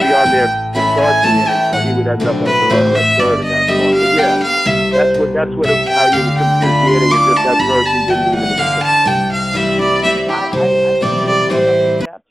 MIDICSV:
0, 0, Header, 1, 4, 480
1, 0, Start_track
1, 0, Key_signature, 0, "major"
1, 0, Tempo, 489396
1, 257, Time_signature, 3, 2, 24, 8
1, 11823, End_track
2, 0, Start_track
2, 0, Title_t, "Fiddle"
2, 0, Program_c, 0, 110
2, 15, Note_on_c, 0, 79, 109
2, 496, Note_off_c, 0, 79, 0
2, 730, Note_on_c, 0, 83, 81
2, 956, Note_off_c, 0, 83, 0
2, 976, Note_on_c, 0, 80, 104
2, 1212, Note_on_c, 0, 81, 111
2, 1227, Note_off_c, 0, 80, 0
2, 1452, Note_on_c, 0, 79, 98
2, 1467, Note_off_c, 0, 81, 0
2, 1687, Note_off_c, 0, 79, 0
2, 1693, Note_on_c, 0, 78, 99
2, 1838, Note_off_c, 0, 78, 0
2, 2410, Note_on_c, 0, 71, 103
2, 2650, Note_on_c, 0, 72, 94
2, 2664, Note_off_c, 0, 71, 0
2, 2897, Note_on_c, 0, 76, 121
2, 2912, Note_off_c, 0, 72, 0
2, 3134, Note_on_c, 0, 74, 97
2, 3149, Note_off_c, 0, 76, 0
2, 3368, Note_off_c, 0, 74, 0
2, 3374, Note_on_c, 0, 75, 89
2, 3615, Note_on_c, 0, 76, 82
2, 3629, Note_off_c, 0, 75, 0
2, 3855, Note_off_c, 0, 76, 0
2, 3861, Note_on_c, 0, 77, 108
2, 4103, Note_on_c, 0, 79, 105
2, 4118, Note_off_c, 0, 77, 0
2, 4333, Note_off_c, 0, 79, 0
2, 4339, Note_on_c, 0, 77, 107
2, 4578, Note_on_c, 0, 76, 97
2, 4592, Note_off_c, 0, 77, 0
2, 4816, Note_off_c, 0, 76, 0
2, 4826, Note_on_c, 0, 72, 99
2, 4966, Note_off_c, 0, 72, 0
2, 5534, Note_on_c, 0, 76, 93
2, 5757, Note_off_c, 0, 76, 0
2, 5771, Note_on_c, 0, 79, 125
2, 6012, Note_on_c, 0, 77, 104
2, 6027, Note_off_c, 0, 79, 0
2, 6243, Note_off_c, 0, 77, 0
2, 6249, Note_on_c, 0, 79, 94
2, 6496, Note_on_c, 0, 83, 96
2, 6511, Note_off_c, 0, 79, 0
2, 6741, Note_on_c, 0, 84, 110
2, 6756, Note_off_c, 0, 83, 0
2, 6975, Note_on_c, 0, 86, 123
2, 6990, Note_off_c, 0, 84, 0
2, 7222, Note_on_c, 0, 81, 114
2, 7237, Note_off_c, 0, 86, 0
2, 7450, Note_on_c, 0, 83, 113
2, 7464, Note_off_c, 0, 81, 0
2, 7704, Note_on_c, 0, 81, 96
2, 7719, Note_off_c, 0, 83, 0
2, 7939, Note_on_c, 0, 79, 77
2, 7954, Note_off_c, 0, 81, 0
2, 8176, Note_off_c, 0, 79, 0
2, 8185, Note_on_c, 0, 78, 105
2, 8420, Note_on_c, 0, 77, 100
2, 8435, Note_off_c, 0, 78, 0
2, 8653, Note_off_c, 0, 77, 0
2, 8659, Note_on_c, 0, 81, 123
2, 8901, Note_on_c, 0, 79, 105
2, 8916, Note_off_c, 0, 81, 0
2, 9131, Note_off_c, 0, 79, 0
2, 9137, Note_on_c, 0, 77, 89
2, 9383, Note_on_c, 0, 76, 86
2, 9398, Note_off_c, 0, 77, 0
2, 9607, Note_off_c, 0, 76, 0
2, 9613, Note_on_c, 0, 74, 100
2, 9833, Note_off_c, 0, 74, 0
2, 9839, Note_on_c, 0, 76, 93
2, 9987, Note_off_c, 0, 76, 0
2, 10091, Note_on_c, 0, 67, 84
2, 10315, Note_off_c, 0, 67, 0
2, 10333, Note_on_c, 0, 72, 87
2, 10813, Note_on_c, 0, 74, 82
2, 10828, Note_off_c, 0, 72, 0
2, 11054, Note_off_c, 0, 74, 0
2, 11059, Note_on_c, 0, 74, 91
2, 11279, Note_off_c, 0, 74, 0
2, 11297, Note_on_c, 0, 72, 93
2, 11743, Note_off_c, 0, 72, 0
2, 11781, Note_on_c, 0, 71, 87
2, 11823, Note_off_c, 0, 71, 0
2, 11823, End_track
3, 0, Start_track
3, 0, Title_t, "Steel-string acoustic guitar"
3, 0, Program_c, 1, 25
3, 0, Note_on_c, 1, 64, 66
3, 20, Note_on_c, 1, 60, 51
3, 238, Note_off_c, 1, 64, 0
3, 249, Note_off_c, 1, 60, 0
3, 253, Note_on_c, 1, 45, 93
3, 732, Note_on_c, 1, 52, 79
3, 741, Note_on_c, 1, 57, 93
3, 744, Note_on_c, 1, 61, 79
3, 752, Note_on_c, 1, 64, 90
3, 1166, Note_off_c, 1, 45, 0
3, 1190, Note_off_c, 1, 52, 0
3, 1194, Note_off_c, 1, 57, 0
3, 1196, Note_off_c, 1, 61, 0
3, 1200, Note_off_c, 1, 64, 0
3, 1205, Note_on_c, 1, 52, 95
3, 1209, Note_on_c, 1, 57, 98
3, 1220, Note_on_c, 1, 61, 93
3, 1229, Note_on_c, 1, 64, 101
3, 1666, Note_off_c, 1, 52, 0
3, 1668, Note_off_c, 1, 57, 0
3, 1674, Note_off_c, 1, 61, 0
3, 1678, Note_off_c, 1, 64, 0
3, 1694, Note_on_c, 1, 45, 93
3, 2156, Note_on_c, 1, 50, 87
3, 2167, Note_on_c, 1, 57, 84
3, 2171, Note_on_c, 1, 60, 96
3, 2175, Note_on_c, 1, 66, 86
3, 2396, Note_off_c, 1, 50, 0
3, 2397, Note_off_c, 1, 66, 0
3, 2402, Note_off_c, 1, 57, 0
3, 2403, Note_off_c, 1, 60, 0
3, 2409, Note_on_c, 1, 66, 62
3, 2429, Note_on_c, 1, 60, 52
3, 2606, Note_off_c, 1, 45, 0
3, 2642, Note_off_c, 1, 66, 0
3, 2645, Note_on_c, 1, 50, 89
3, 2648, Note_off_c, 1, 60, 0
3, 2652, Note_on_c, 1, 57, 98
3, 2660, Note_on_c, 1, 60, 93
3, 2669, Note_on_c, 1, 66, 102
3, 2877, Note_off_c, 1, 66, 0
3, 2880, Note_off_c, 1, 50, 0
3, 2884, Note_off_c, 1, 57, 0
3, 2888, Note_off_c, 1, 60, 0
3, 2889, Note_on_c, 1, 66, 59
3, 2910, Note_on_c, 1, 60, 53
3, 3122, Note_off_c, 1, 66, 0
3, 3132, Note_off_c, 1, 60, 0
3, 3133, Note_on_c, 1, 43, 91
3, 3603, Note_on_c, 1, 50, 81
3, 3612, Note_on_c, 1, 55, 90
3, 3619, Note_on_c, 1, 59, 82
3, 3624, Note_on_c, 1, 67, 95
3, 3839, Note_off_c, 1, 50, 0
3, 3839, Note_off_c, 1, 67, 0
3, 3844, Note_off_c, 1, 55, 0
3, 3847, Note_off_c, 1, 59, 0
3, 3851, Note_on_c, 1, 67, 66
3, 3872, Note_on_c, 1, 59, 44
3, 4045, Note_off_c, 1, 43, 0
3, 4082, Note_off_c, 1, 67, 0
3, 4082, Note_on_c, 1, 50, 85
3, 4090, Note_off_c, 1, 59, 0
3, 4094, Note_on_c, 1, 55, 92
3, 4102, Note_on_c, 1, 59, 94
3, 4106, Note_on_c, 1, 67, 101
3, 4312, Note_off_c, 1, 67, 0
3, 4319, Note_off_c, 1, 50, 0
3, 4323, Note_on_c, 1, 67, 61
3, 4325, Note_off_c, 1, 55, 0
3, 4328, Note_off_c, 1, 59, 0
3, 4344, Note_on_c, 1, 59, 53
3, 4558, Note_off_c, 1, 67, 0
3, 4566, Note_on_c, 1, 48, 101
3, 4569, Note_off_c, 1, 59, 0
3, 5045, Note_on_c, 1, 47, 86
3, 5481, Note_off_c, 1, 48, 0
3, 5505, Note_off_c, 1, 47, 0
3, 5528, Note_on_c, 1, 48, 92
3, 5986, Note_off_c, 1, 48, 0
3, 6002, Note_on_c, 1, 50, 93
3, 6470, Note_off_c, 1, 50, 0
3, 6482, Note_on_c, 1, 50, 74
3, 6491, Note_on_c, 1, 57, 89
3, 6496, Note_on_c, 1, 62, 93
3, 6503, Note_on_c, 1, 65, 95
3, 6708, Note_off_c, 1, 65, 0
3, 6718, Note_off_c, 1, 50, 0
3, 6720, Note_on_c, 1, 65, 63
3, 6723, Note_off_c, 1, 57, 0
3, 6725, Note_off_c, 1, 62, 0
3, 6742, Note_on_c, 1, 62, 49
3, 6956, Note_off_c, 1, 65, 0
3, 6965, Note_on_c, 1, 50, 96
3, 6967, Note_off_c, 1, 62, 0
3, 6977, Note_on_c, 1, 57, 92
3, 6982, Note_on_c, 1, 62, 93
3, 6986, Note_on_c, 1, 65, 90
3, 7196, Note_off_c, 1, 65, 0
3, 7199, Note_off_c, 1, 50, 0
3, 7206, Note_off_c, 1, 57, 0
3, 7208, Note_off_c, 1, 62, 0
3, 7208, Note_on_c, 1, 65, 68
3, 7232, Note_on_c, 1, 62, 51
3, 7440, Note_off_c, 1, 65, 0
3, 7450, Note_on_c, 1, 55, 87
3, 7452, Note_off_c, 1, 62, 0
3, 7925, Note_on_c, 1, 52, 90
3, 8363, Note_off_c, 1, 55, 0
3, 8384, Note_off_c, 1, 52, 0
3, 8410, Note_on_c, 1, 50, 91
3, 8867, Note_off_c, 1, 50, 0
3, 8880, Note_on_c, 1, 48, 96
3, 9349, Note_on_c, 1, 52, 86
3, 9359, Note_on_c, 1, 55, 81
3, 9366, Note_on_c, 1, 60, 90
3, 9368, Note_on_c, 1, 64, 85
3, 9591, Note_off_c, 1, 64, 0
3, 9592, Note_off_c, 1, 52, 0
3, 9596, Note_off_c, 1, 55, 0
3, 9600, Note_off_c, 1, 60, 0
3, 9603, Note_on_c, 1, 64, 68
3, 9624, Note_on_c, 1, 60, 53
3, 9798, Note_off_c, 1, 48, 0
3, 9838, Note_off_c, 1, 64, 0
3, 9840, Note_on_c, 1, 52, 84
3, 9846, Note_off_c, 1, 60, 0
3, 9853, Note_on_c, 1, 55, 92
3, 9858, Note_on_c, 1, 60, 93
3, 9867, Note_on_c, 1, 64, 90
3, 10077, Note_off_c, 1, 52, 0
3, 10077, Note_off_c, 1, 64, 0
3, 10084, Note_off_c, 1, 55, 0
3, 10086, Note_off_c, 1, 60, 0
3, 10089, Note_on_c, 1, 64, 62
3, 10108, Note_on_c, 1, 60, 52
3, 10321, Note_off_c, 1, 64, 0
3, 10327, Note_on_c, 1, 48, 92
3, 10330, Note_off_c, 1, 60, 0
3, 10797, Note_on_c, 1, 52, 73
3, 10809, Note_on_c, 1, 55, 86
3, 10815, Note_on_c, 1, 60, 91
3, 10823, Note_on_c, 1, 64, 86
3, 11243, Note_off_c, 1, 48, 0
3, 11261, Note_off_c, 1, 52, 0
3, 11267, Note_off_c, 1, 55, 0
3, 11270, Note_off_c, 1, 60, 0
3, 11274, Note_off_c, 1, 64, 0
3, 11279, Note_on_c, 1, 52, 83
3, 11288, Note_on_c, 1, 55, 97
3, 11293, Note_on_c, 1, 60, 94
3, 11302, Note_on_c, 1, 64, 91
3, 11743, Note_off_c, 1, 52, 0
3, 11747, Note_off_c, 1, 55, 0
3, 11750, Note_off_c, 1, 60, 0
3, 11754, Note_off_c, 1, 64, 0
3, 11775, Note_on_c, 1, 43, 92
3, 11823, Note_off_c, 1, 43, 0
3, 11823, End_track
4, 0, Start_track
4, 0, Title_t, "Upright bass"
4, 0, Program_c, 2, 32
4, 245, Note_on_c, 2, 33, 92
4, 1383, Note_off_c, 2, 33, 0
4, 1689, Note_on_c, 2, 33, 87
4, 2069, Note_off_c, 2, 33, 0
4, 2169, Note_on_c, 2, 35, 87
4, 2579, Note_off_c, 2, 35, 0
4, 2647, Note_on_c, 2, 33, 77
4, 3058, Note_off_c, 2, 33, 0
4, 3125, Note_on_c, 2, 31, 92
4, 4262, Note_off_c, 2, 31, 0
4, 4568, Note_on_c, 2, 36, 97
4, 5705, Note_off_c, 2, 36, 0
4, 6009, Note_on_c, 2, 38, 85
4, 7145, Note_off_c, 2, 38, 0
4, 7448, Note_on_c, 2, 31, 89
4, 8584, Note_off_c, 2, 31, 0
4, 8886, Note_on_c, 2, 36, 97
4, 10024, Note_off_c, 2, 36, 0
4, 10325, Note_on_c, 2, 36, 87
4, 10707, Note_off_c, 2, 36, 0
4, 10806, Note_on_c, 2, 35, 79
4, 11217, Note_off_c, 2, 35, 0
4, 11289, Note_on_c, 2, 33, 77
4, 11699, Note_off_c, 2, 33, 0
4, 11767, Note_on_c, 2, 31, 80
4, 11823, Note_off_c, 2, 31, 0
4, 11823, End_track
0, 0, End_of_file